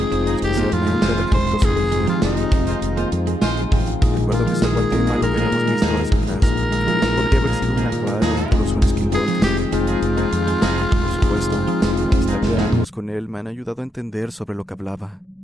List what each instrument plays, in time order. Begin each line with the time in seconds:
Already playing: analog synth pad D#3 F3 G#3 C4 G5, tine electric piano G#3 C4 D#4 F4 G#4, tenor saxophone G#4
0.12 fingered electric bass F1, tine electric piano G#3 C4 D#4 F4 C5, clean electric guitar C4, closed hi-hat, tambourine
0.27 horn section F3 D#4 G#4, closed hi-hat
0.42 fingered electric bass F1, tenor saxophone G4, closed hi-hat, tambourine
0.57 horn section G#3 F4 C5, clean electric guitar A#3, closed hi-hat
0.72 fingered electric bass F2, tenor saxophone F4, muted clean electric guitar stroke, closed hi-hat, tambourine
0.87 clean electric guitar G#3, closed hi-hat
1.02 fingered electric bass F1, horn section G#3 F4 C5, snare, tambourine
1.17 closed hi-hat
1.32 fingered electric bass E1, clean electric guitar G#3, analog synth pad F4, tenor saxophone C5, kick, open hi-hat, tambourine
1.47 closed hi-hat
1.61 fingered electric bass F1, tine electric piano G#3 C4 D#4 F4 G#4, tenor saxophone G#4, kick, closed hi-hat, tambourine
1.77 muted clean electric guitar stroke, closed hi-hat
1.92 clean electric guitar G#3, closed hi-hat, tambourine
2.07 clean electric guitar F3, tine electric piano G#3 C4 D#4 F4 G4, tenor saxophone F4, closed hi-hat
2.14 tine electric piano G#4
2.22 fingered electric bass F1, tenor saxophone D#4, snare, tambourine
2.37 closed hi-hat
2.52 fingered electric bass F1, clean electric guitar C4, kick, closed hi-hat, tambourine
2.67 horn section G#3 F4 C5, closed hi-hat
2.82 fingered electric bass F1, closed hi-hat
2.97 horn section G#3 F4 C5, clean electric guitar A#3, closed hi-hat
3.12 fingered electric bass F2, muted clean electric guitar stroke, closed hi-hat, tambourine
3.27 clean electric guitar G#3, closed hi-hat
3.42 fingered electric bass A#1, horn section G#3 F4 C5, tine electric piano D#5 G#5, snare, tambourine
3.57 closed hi-hat
3.72 fingered electric bass A1, clean electric guitar G#3, tine electric piano F5 G5, kick, open hi-hat, tambourine
3.87 tine electric piano F5, closed hi-hat
4.01 fingered electric bass A#1, tine electric piano A#2 G#3 A#3 D#4 F4 G#4, analog synth pad G#3 A#3, kick, closed hi-hat, tambourine
4.17 muted clean electric guitar stroke, closed hi-hat
4.31 tine electric piano G#3 A#3 D#4 F4 A#4, clean electric guitar G#3, tenor saxophone F4, closed hi-hat, tambourine
4.47 clean electric guitar F3, closed hi-hat
4.62 fingered electric bass A#1, tenor saxophone G#4, snare, tambourine
4.77 closed hi-hat
4.91 fingered electric bass A#1, tine electric piano G#3 A#3 D#4 F4 G#4, clean electric guitar C4, closed hi-hat, tambourine
5.07 horn section F3 D#4 G#4, closed hi-hat
5.22 fingered electric bass A#1, tenor saxophone A#4, closed hi-hat
5.37 horn section F3 D#4 G#4, clean electric guitar A#3, closed hi-hat
5.52 fingered electric bass A#2, muted clean electric guitar stroke, closed hi-hat, tambourine
5.67 clean electric guitar G#3, closed hi-hat
5.82 fingered electric bass D#2, horn section F3 D#4 G#4, snare, tambourine
5.97 closed hi-hat
6.12 fingered electric bass A1, clean electric guitar G#3, kick, open hi-hat, tambourine
6.27 closed hi-hat
6.42 fingered electric bass A#1, tine electric piano A#2 G#3 A#3 D#4 F4 G#4, tenor saxophone A#4, kick, closed hi-hat, tambourine
6.57 muted clean electric guitar stroke, closed hi-hat
6.72 clean electric guitar G#3, closed hi-hat, tambourine
6.87 clean electric guitar F3, tine electric piano G#3 A#3 D#4 F4 G#4, closed hi-hat
7.02 fingered electric bass A#1, snare, tambourine
7.17 closed hi-hat
7.32 fingered electric bass A#1, clean electric guitar C4, kick, closed hi-hat, tambourine
7.47 horn section F3 D#4 G#4, closed hi-hat
7.62 fingered electric bass A#1, closed hi-hat, tambourine
7.77 horn section F3 D#4 G#4, clean electric guitar A#3, closed hi-hat
7.92 fingered electric bass A#2, muted clean electric guitar stroke, closed hi-hat, tambourine
8.07 clean electric guitar G#3, closed hi-hat
8.22 fingered electric bass D#2, horn section F3 D#4 G#4, snare, tambourine
8.37 closed hi-hat
8.52 fingered electric bass F1, analog synth pad F3 G#3 C4 G5, tine electric piano G#3 C4 D#4 F4 G#4, clean electric guitar G#3, kick, open hi-hat, tambourine
8.67 closed hi-hat
8.82 kick, closed hi-hat, tambourine
8.97 muted clean electric guitar stroke, closed hi-hat
9.12 tine electric piano G#3 C4 D#4 F4 G#4, clean electric guitar G#3, tenor saxophone G#4, closed hi-hat, tambourine
9.27 clean electric guitar F3, closed hi-hat
9.42 fingered electric bass F1, tenor saxophone G4, snare, tambourine
9.57 closed hi-hat
9.72 fingered electric bass F1, tine electric piano G#3 C4 D#4 F4 G#4, clean electric guitar C4, tenor saxophone F4, closed hi-hat, tambourine
9.87 horn section F3 D#4 G#4, closed hi-hat
10.02 fingered electric bass F1, closed hi-hat
10.17 horn section F3 D#4 G#4, clean electric guitar A#3, closed hi-hat
10.32 fingered electric bass F2, muted clean electric guitar stroke, closed hi-hat, tambourine
10.47 clean electric guitar G#3, closed hi-hat
10.62 fingered electric bass F1, horn section F3 D#4 G#4, snare, tambourine
10.78 closed hi-hat
10.92 fingered electric bass E1, clean electric guitar G#3, kick, open hi-hat, tambourine
11.08 closed hi-hat
11.22 fingered electric bass F1, tine electric piano G#3 C4 D#4 F4 G#4, kick, closed hi-hat, tambourine
11.37 muted clean electric guitar stroke, closed hi-hat
11.52 clean electric guitar G#3, closed hi-hat, tambourine
11.67 clean electric guitar F3, tine electric piano G#3 C4 D#4 F4 G#4, closed hi-hat
11.82 fingered electric bass F1, snare, tambourine
11.97 closed hi-hat
12.12 fingered electric bass F1, clean electric guitar C4, kick, closed hi-hat, tambourine
12.27 horn section F3 D#4 G#4, closed hi-hat
12.42 fingered electric bass F1, snare
12.57 horn section F3 D#4 G#4, clean electric guitar A#3, snare
12.72 fingered electric bass F2, muted clean electric guitar stroke, high tom, tambourine